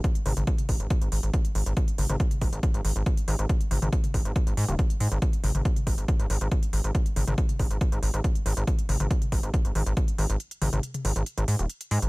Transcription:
0.04 kick, closed hi-hat
0.15 closed hi-hat
0.26 G#1, open hi-hat, mid tom
0.37 G#1, closed hi-hat, mid tom
0.47 kick, closed hi-hat
0.58 closed hi-hat, mid tom
0.69 G#1, kick, open hi-hat
0.80 G#1, closed hi-hat
0.90 kick, closed hi-hat
1.02 G#1, closed hi-hat
1.12 G#1, open hi-hat
1.23 G#1, closed hi-hat
1.34 kick, closed hi-hat
1.45 closed hi-hat
1.55 G#1, open hi-hat
1.66 G#1, closed hi-hat
1.77 kick, closed hi-hat
1.88 closed hi-hat
1.98 G#1, open hi-hat, mid tom
2.09 G#1, closed hi-hat, mid tom
2.20 kick, closed hi-hat
2.31 closed hi-hat, mid tom
2.41 G#1, kick, open hi-hat
2.53 G#1, closed hi-hat
2.63 kick, closed hi-hat
2.74 G#1, closed hi-hat
2.85 G#1, open hi-hat
2.96 G#1, closed hi-hat
3.06 kick, closed hi-hat
3.17 closed hi-hat
3.28 G#1, open hi-hat
3.39 G#1, closed hi-hat
3.49 kick, closed hi-hat
3.61 closed hi-hat
3.71 G#1, open hi-hat, mid tom
3.82 G#1, closed hi-hat, mid tom
3.93 kick, closed hi-hat
4.04 closed hi-hat, mid tom
4.14 G#1, kick, open hi-hat
4.25 G#1, closed hi-hat
4.36 kick, closed hi-hat
4.47 G#1, closed hi-hat
4.57 G#2, open hi-hat
4.68 D#1, closed hi-hat, mid tom
4.79 kick, closed hi-hat
4.90 closed hi-hat
5.00 G#2, open hi-hat
5.12 G#1, closed hi-hat
5.22 kick, closed hi-hat
5.33 closed hi-hat
5.44 G#1, open hi-hat, mid tom
5.55 G#1, closed hi-hat, mid tom
5.65 kick, closed hi-hat
5.76 closed hi-hat, mid tom
5.87 G#1, kick, open hi-hat
5.98 G#1, closed hi-hat
6.08 kick, closed hi-hat
6.20 G#1, closed hi-hat
6.30 G#1, open hi-hat
6.41 G#1, closed hi-hat
6.52 kick, closed hi-hat
6.63 closed hi-hat
6.73 G#1, open hi-hat
6.84 G#1, closed hi-hat
6.95 kick, closed hi-hat
7.06 closed hi-hat
7.16 G#1, open hi-hat, mid tom
7.27 G#1, closed hi-hat, mid tom
7.38 kick, closed hi-hat
7.49 closed hi-hat, mid tom
7.59 G#1, kick, open hi-hat
7.71 G#1, closed hi-hat
7.81 kick, closed hi-hat
7.92 G#1, closed hi-hat
8.03 G#1, open hi-hat
8.14 G#1, closed hi-hat
8.24 kick, closed hi-hat
8.35 closed hi-hat
8.46 G#1, open hi-hat
8.57 G#1, closed hi-hat
8.67 kick, closed hi-hat
8.79 closed hi-hat
8.89 G#1, open hi-hat, mid tom
9.00 G#1, closed hi-hat, mid tom
9.11 kick, closed hi-hat
9.22 closed hi-hat, mid tom
9.32 G#1, kick, open hi-hat
9.43 G#1, closed hi-hat
9.54 kick, closed hi-hat
9.65 G#1, closed hi-hat
9.75 G#1, open hi-hat
9.86 G#1, closed hi-hat
9.97 kick, closed hi-hat
10.08 closed hi-hat
10.18 G#1, open hi-hat
10.30 G#1, closed hi-hat
10.40 closed hi-hat
10.51 closed hi-hat
10.62 G#1, open hi-hat, mid tom
10.73 G#1, closed hi-hat, mid tom
10.83 closed hi-hat
10.94 closed hi-hat, mid tom
11.05 G#1, open hi-hat
11.16 G#1, closed hi-hat
11.26 closed hi-hat
11.38 G#1, closed hi-hat
11.48 G#2, open hi-hat
11.59 D#1, closed hi-hat
11.70 closed hi-hat
11.81 closed hi-hat
11.91 G#2, open hi-hat
12.02 G#1, closed hi-hat

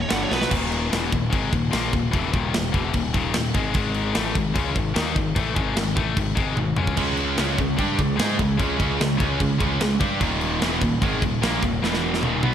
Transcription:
0.01 C#5
0.08 G1 G2 D3 G3 F#5, snare, crash
0.23 C#5
0.29 B1 B2 F#3 B3, snare
0.33 B4
0.42 snare
0.50 D#1 D#2 A#2 D#3, kick, crash
0.72 crash
0.89 E1 E2 B2 E3, snare, crash
1.10 D#1 D#2 A#2, kick, crash
1.30 G#1 G#2 D#3 G#3, kick, crash
1.51 D#1 D#2 A#2, kick, crash
1.71 A#1 A#2 F3 A#3, snare, crash
1.92 D#1 D#2 A#2, kick, crash
2.11 E1 E2 B2 E3, kick, crash
2.33 D#1 D#2 A#2 D#3, kick, crash
2.53 D#1 D#2 A#2, snare, crash
2.72 E1 E2 B2 E3, kick, crash
2.93 D#1 D#2 A#2, kick, crash
3.14 D#1 D#2 A#2 D#3, kick, crash
3.34 D#1 D#2 A#2, snare, crash
3.54 G#1 G#2 D#3 G#3, kick, crash
3.74 G#1 G#2 D#3 G#3, kick, crash
3.94 crash
4.14 A1 A2 E3 A3, snare, crash
4.35 G#1 G#2 D#3, kick, crash
4.54 C#2 C#3 G#3 C#4, kick, crash
4.74 G#1 G#2 D#3, kick, crash
4.94 D#2 D#3 A#3 D#4, snare, crash
5.15 G#1 G#2 D#3, kick, crash
5.35 A1 A2 E3 A3, kick, crash
5.55 G#1 G#2 D#3 G#3, kick, crash
5.75 G#1 G#2 D#3, snare, crash
5.96 A1 A2 E3 A3, kick, crash
6.14 G#1 G#2 D#3, kick, crash
6.35 G#1 G#2 D#3 G#3, kick, crash
6.56 G#1 G#2 D#3, high tom
6.76 C#2 C#3 G#3 C#4, mid tom
6.87 kick
6.96 C#2 C#3 G#3 C#4, kick, crash
7.17 crash
7.37 C#2 C#3 G#3 C#4, snare, crash
7.57 C#2 C#3 G#3, kick, crash
7.77 G2 G3 D4 G4, kick, crash
7.98 C#2 C#3 G#3, kick, crash
8.16 G#2 G#3 D#4 G#4, snare, crash
8.21 G#4
8.37 C#2 C#3 G#3, kick, crash
8.57 C#2 C#3 G#3 C#4, kick, crash
8.62 C#3
8.77 C#2 C#3 G#3 C#4, kick, crash
8.98 C#2 C#3 G#3, snare, crash
9.02 G#3
9.17 C#2 C#3 G#3 C#4, kick, crash
9.38 C#2 C#3 G#3, kick, crash
9.58 C#2 C#3 G#3 C#4, kick, crash
9.80 C#2 C#3 G#3, snare, crash
10.00 G2 G3 D4 G4, kick, crash
10.20 D#1 D#2 A#2 D#3, kick, crash
10.41 crash
10.61 E1 E2 B2 E3, snare, crash
10.82 D#1 D#2 A#2, kick, crash
11.02 G#1 G#2 D#3 G#3, kick, crash
11.22 D#1 D#2 A#2, kick, crash
11.42 A#1 A#2 F3 A#3, snare, crash
11.62 D#1 D#2 A#2, kick, crash
11.82 E1 E2 B2 E3, snare
11.94 snare
12.14 snare
12.22 D#1 D#2 A#2 D#3, high tom
12.43 B1 B2 F#3 B3, high tom

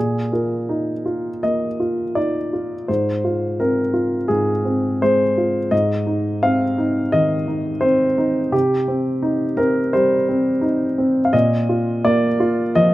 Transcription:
Already playing: A#2 G#4
0.32 F4 A#4
0.69 D#4
1.06 F4
1.43 A#3 D#5
1.80 F4
2.15 D#4 D5
2.53 F4
2.88 G#2 C5
3.24 F4
3.60 C4 A#4
3.94 F4
4.28 G#2 G#4
4.65 C4
5.02 G#3 C5
5.38 F4
5.71 G#2 D#5
6.07 D#4
6.43 C4 F5
6.78 D#4
7.12 D#3 D#5
7.48 D#4
7.81 C4 C5
8.18 D#4
8.52 C3 G4
8.88 C4
9.22 D#4
9.57 C4 A#4
9.93 G3 C5
10.29 C4
10.61 D#4
10.98 C4
11.25 F5
11.33 A#2 D#5
11.69 F4
12.05 A#3 D5
12.40 F4
12.75 F3 D#5

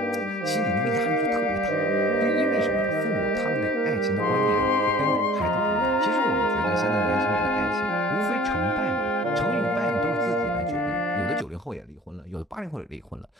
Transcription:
Already playing: G2 G4 A#4 G5
0.00 A#3
0.21 G3
0.42 D#3 C5 F5
0.64 G3
0.84 A#3 A#4
1.06 D#4
1.28 A#3 D5
1.48 G3
1.68 G2 D#3 C5 D#5
1.89 G3
2.10 A#3
2.29 D#4
2.49 A#3
2.70 G3
2.91 D#3 A#4
3.13 G3
3.34 A#3 C5
3.55 D#4
3.75 A#3 A#4
3.97 G3
4.17 G#2 F3 G#4 C6
4.38 G#3
4.59 C4 C5
4.79 D#4
4.99 C4 D5
5.20 G#3
5.40 F3 F4 D#5 A#5
5.61 G#3
5.81 C4 C5
6.00 D#4
6.21 C4 A#4
6.42 G#3
6.63 G#2 F3 C5 G#5
6.86 G#3
7.06 C4
7.25 D#4
7.46 C4
7.68 G#3
7.88 F3 D5 G5
8.12 G#3
8.32 C4 C5
8.55 D#4
8.77 C4 C5
9.00 G#3
9.24 A#2 D3 F4 D5 F5
9.48 F3
9.73 A#3
9.98 D4
10.21 A#3
10.46 F3
10.69 D3 D4
10.92 F3
11.18 A#3

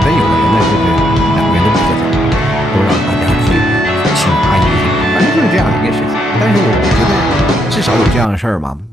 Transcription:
Already playing: E4 B4
0.01 G#1 E3 G#3 B3 E4 G#4, kick, open hi-hat
0.22 E4 B4
0.41 A1
0.59 B1, snare, open hi-hat
0.98 C#2, kick
1.17 D2, kick, open hi-hat
1.54 C#2 G#3 B3 E4
1.58 E3
1.73 E2 E3 G#3 B3 E4, snare, open hi-hat
2.13 C#2, kick
2.30 D2 D3 F#3 A3 D4 F#4, kick, open hi-hat
2.71 A2
2.89 B2 A4 E5, snare, open hi-hat
3.28 B2 G#4 E5, kick
3.46 A2 D5, kick, open hi-hat
3.51 A5
3.85 F#2 D3 F#3 A3 D4 G#4
3.89 E5
4.03 D2 D3 F#3 A3 D4, snare, open hi-hat
4.25 D4 B4
4.43 D2, kick
4.61 F#2 D3 F#3 A3 D4 F#4 A4, kick, open hi-hat
4.66 B4 E5
4.84 G#4 B4 E5
5.00 F#2 D5 A5
5.19 A2, snare, open hi-hat
5.58 D#2, kick
6.14 D3 F#3 A3 D4
6.32 D3 F#3 A3 D4, high tom
6.54 snare
6.73 mid tom
6.82 snare
6.88 E1 E2 B2 E3 B3 E4 G#4, kick, crash
7.30 G1 G2 D3 G3, open hi-hat
7.39 kick
7.48 E1 E2 B2, snare, open hi-hat
7.86 E1 E2 B2 E3, open hi-hat
7.97 snare
8.05 E1 E2 B2, kick, open hi-hat

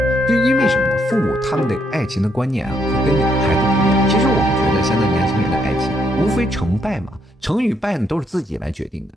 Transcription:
Already playing: C2 C3 G#3 F4 C5
0.62 F3 C4 G#5
1.11 G#4
1.57 F3 C4 G4 G#5
2.64 C2 C3 G3 D#4 G4 G5
2.71 G3
2.78 C4
2.86 G4
2.92 C5

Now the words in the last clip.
就因为什么呢？父母他们的爱情的观念啊，就跟孩子不一样。其实我们觉得现在年轻人的爱情无非成败嘛，成与败呢都是自己来决定的。